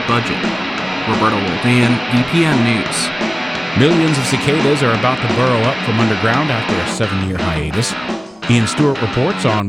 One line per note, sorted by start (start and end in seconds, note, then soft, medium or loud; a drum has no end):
0.01 0.09 F#2 medium
0.08 0.21 B0 loud
0.08 0.16 B1 medium
0.08 0.16 F#2 medium
0.08 kick loud
0.08 crash medium
0.16 0.24 B1 medium
0.16 0.24 F#2 medium
0.24 0.39 B0 medium
0.24 0.31 B1 medium
0.24 0.32 F#2 medium
0.31 0.39 B1 medium
0.31 0.40 F#2 medium
0.39 0.47 B1 medium
0.39 0.47 F#2 medium
0.43 0.56 B0 medium
0.43 snare loud
0.43 crash medium
0.48 0.55 B1 medium
0.48 0.55 F#2 medium
0.55 0.63 B1 medium
0.55 0.62 F#2 medium
0.61 0.73 B0 medium
0.61 0.70 B1 medium
0.61 0.70 F#2 medium
0.70 0.78 B1 medium
0.70 0.78 F#2 medium
0.78 0.90 B0 loud
0.78 0.85 B1 medium
0.78 0.86 F#2 medium
0.78 kick loud
0.78 crash medium
0.86 0.93 B1 medium
0.86 0.93 F#2 medium
0.94 1.09 B0 medium
0.94 1.00 B1 medium
0.94 1.02 F#2 medium
1.00 1.08 B1 medium
1.00 1.09 F#2 medium
1.08 1.16 B1 medium
1.08 1.17 F#2 medium
1.13 1.26 B0 loud
1.13 1.24 B1 medium
1.13 snare loud
1.13 crash medium
1.18 1.24 F#2 medium
1.25 1.33 B1 medium
1.25 1.31 F#2 medium
1.30 1.42 D#1 medium
1.30 1.40 B1 medium
1.30 1.39 F#2 medium
1.30 kick medium
1.40 1.47 B1 medium
1.40 1.48 F#2 medium
1.47 1.60 E1 medium
1.47 1.55 E2 medium
1.47 1.55 B2 medium
1.47 kick loud
1.47 crash medium
1.55 1.63 E2 medium
1.55 1.62 B2 medium
1.63 1.78 E1 medium
1.63 1.71 E2 medium
1.63 1.70 B2 medium
1.72 1.77 E2 medium
1.72 1.78 B2 medium
1.78 1.86 E2 medium
1.78 1.85 B2 medium
1.82 1.94 E1 loud
1.82 1.93 E2 medium
1.82 1.93 B2 medium
1.82 snare loud
1.82 crash medium
1.93 2.01 E2 medium
1.93 2.01 B2 medium
2.00 2.12 E1 medium
2.00 2.08 E2 medium
2.00 2.09 B2 medium
2.08 2.16 E2 medium
2.08 2.16 B2 medium
2.16 2.29 D#1 loud
2.16 2.24 E2 medium
2.16 2.24 B2 medium
2.16 kick loud
2.16 crash medium
2.25 2.32 E2 medium
2.25 2.32 B2 medium
2.32 2.47 E1 medium
2.32 2.39 E2 medium
2.32 2.38 B2 medium
2.39 2.47 E2 medium
2.39 2.47 B2 medium
2.47 2.54 E2 medium
2.47 2.56 B2 medium
2.52 2.64 E1 loud
2.52 2.62 E2 medium
2.52 snare loud
2.52 crash medium
2.56 2.63 B2 medium
2.63 2.69 E2 medium
2.63 2.70 B2 medium
2.69 2.81 E1 medium
2.69 2.77 E2 medium
2.69 2.78 B2 medium
2.69 kick medium
2.78 2.86 E2 medium
2.78 2.87 B2 medium
2.86 2.99 E1 medium
2.86 2.94 E2 medium
2.86 2.94 B2 loud
2.86 kick loud
2.86 crash medium
2.94 3.00 E2 medium
2.94 3.01 B2 medium
3.01 3.16 E1 medium
3.01 3.08 E2 medium
3.01 3.09 B2 medium
3.10 3.17 E2 medium
3.10 3.18 B2 medium
3.17 3.24 E2 medium
3.17 3.25 B2 medium
3.17 snare loud
3.17 crash medium
3.21 3.33 E1 loud
3.21 3.32 E2 medium
3.25 3.33 B2 medium
3.33 3.39 E2 medium
3.33 3.40 B2 loud
3.37 3.50 E1 medium
3.37 3.47 E2 medium
3.37 3.47 B2 medium
3.47 3.54 E2 medium
3.47 3.55 B2 medium
3.55 3.68 E1 loud
3.55 3.62 E2 medium
3.55 3.62 B2 medium
3.55 kick loud
3.55 crash medium
3.62 3.70 E2 medium
3.62 3.70 B2 medium
3.70 3.85 E1 medium
3.70 3.78 E2 medium
3.70 3.78 B2 medium
3.78 3.85 E2 medium
3.78 3.85 B2 medium
3.86 3.92 E2 medium
3.86 3.93 B2 medium
3.90 4.03 E1 medium
3.90 4.00 E2 medium
3.90 snare loud
3.90 crash medium
3.94 4.00 B2 medium
4.00 4.07 E2 medium
4.00 4.08 B2 medium
4.08 4.20 B0 loud
4.08 4.14 B1 medium
4.08 4.15 F#2 medium
4.08 kick loud
4.08 crash loud
4.15 4.22 B1 medium
4.15 4.23 F#2 medium
4.23 4.38 B0 loud
4.23 4.30 B1 medium
4.23 4.31 F#2 medium
4.23 crash medium
4.31 4.38 B1 medium
4.31 4.38 F#2 medium
4.38 4.46 B1 medium
4.38 4.46 F#2 medium
4.43 4.55 B0 medium
4.43 4.54 B1 medium
4.43 4.53 F#2 medium
4.54 4.61 B1 medium
4.54 4.62 F#2 medium
4.59 4.73 B0 loud
4.59 4.69 B1 medium
4.59 4.69 F#2 medium
4.59 snare loud
4.59 crash medium
4.69 4.77 B1 medium
4.69 4.77 F#2 medium
4.77 4.90 B0 medium
4.77 4.84 B1 medium
4.77 4.84 F#2 medium
4.84 4.92 B1 medium
4.84 4.93 F#2 medium
4.92 5.07 A1 loud
4.92 5.00 B1 medium
4.92 5.00 F#2 medium
4.92 kick loud
4.92 crash medium
5.00 5.06 B1 medium
5.00 5.07 F#2 medium
5.07 5.15 B1 medium
5.07 5.15 F#2 medium
5.13 5.25 B0 loud
5.13 5.22 B1 medium
5.13 5.24 F#2 medium
5.23 5.30 B1 medium
5.23 5.32 F#2 medium
5.29 5.42 B0 loud
5.29 5.38 B1 medium
5.29 5.38 F#2 medium
5.29 snare loud
5.29 crash medium
5.39 5.46 B1 medium
5.39 5.46 F#2 medium
5.47 5.59 B0 medium
5.47 5.55 B1 medium
5.47 5.55 F#2 medium
5.47 kick medium
5.55 5.62 B1 medium
5.55 5.62 F#2 medium
5.62 5.76 B0 loud
5.62 5.70 B1 medium
5.62 5.70 F#2 medium
5.62 kick loud
5.62 crash medium
5.71 5.77 B1 medium
5.71 5.78 F#2 medium
5.77 5.85 B1 medium
5.77 5.86 F#2 medium
5.83 5.95 B0 medium
5.83 5.93 B1 medium
5.83 5.94 F#2 medium
5.94 6.01 B1 medium
5.94 6.01 F#2 medium
5.99 6.12 B0 loud
5.99 6.08 B1 medium
5.99 6.09 F#2 medium
5.99 snare loud
5.99 crash medium
6.09 6.16 B1 medium
6.09 6.17 F#2 medium
6.16 6.29 B0 medium
6.16 6.24 B1 medium
6.16 6.24 F#2 medium
6.24 6.32 B1 medium
6.24 6.32 F#2 medium
6.32 6.46 B0 loud
6.32 6.40 B1 medium
6.32 6.40 F#2 medium
6.32 kick loud
6.32 crash medium
6.40 6.48 B1 medium
6.40 6.48 F#2 medium
6.48 6.64 B0 loud
6.48 6.55 B1 medium
6.48 6.55 F#2 medium
6.55 6.63 B1 medium
6.55 6.63 F#2 medium
6.63 6.70 B1 medium
6.63 6.71 F#2 medium
6.68 6.81 B0 loud
6.68 6.78 B1 medium
6.68 6.79 F#2 medium
6.68 snare loud
6.68 crash medium
6.79 6.86 B1 medium
6.79 6.87 F#2 medium
6.86 6.98 D#1 medium
6.86 snare medium
7.03 7.20 B0 medium
7.03 7.19 B1 medium
7.03 kick loud
7.03 open hi-hat medium
7.20 7.37 B0 medium
7.20 7.34 B1 medium
7.20 kick medium
7.20 open hi-hat soft
7.38 7.55 D#1 medium
7.38 7.55 D#2 medium
7.38 snare loud
7.38 open hi-hat medium
7.55 7.72 B0 medium
7.55 7.69 B1 medium
7.55 kick medium
7.55 open hi-hat soft
7.73 7.90 G1 medium
7.73 7.90 G2 medium
7.73 kick medium
7.73 open hi-hat medium
7.91 8.07 B0 medium
7.91 8.08 B1 medium
7.91 kick medium
7.91 open hi-hat soft
8.09 snare loud
8.09 open hi-hat medium
8.26 open hi-hat soft
8.43 8.59 E1 medium
8.43 8.60 E2 medium
8.43 kick medium
8.43 open hi-hat medium
8.61 8.77 B0 medium
8.61 8.76 B1 loud
8.61 kick medium
8.61 open hi-hat soft
8.77 8.95 B0 medium
8.77 8.92 B1 medium
8.77 snare medium
8.77 open hi-hat medium
8.95 9.12 C1 medium
8.95 9.11 C2 medium
8.95 kick medium
8.95 open hi-hat soft
9.12 9.29 G1 medium
9.12 9.29 G2 medium
9.12 kick loud
9.12 open hi-hat medium
9.30 9.47 F#1 medium
9.30 9.47 F#2 medium
9.30 kick loud
9.30 open hi-hat soft
9.48 9.60 C1 medium
9.48 9.60 C2 medium
9.48 snare loud
9.48 open hi-hat medium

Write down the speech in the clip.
budget. Roberto Roldan, VPM News. Millions of cicadas are about to burrow up from underground after a seven year hiatus. Ian Stewart reports on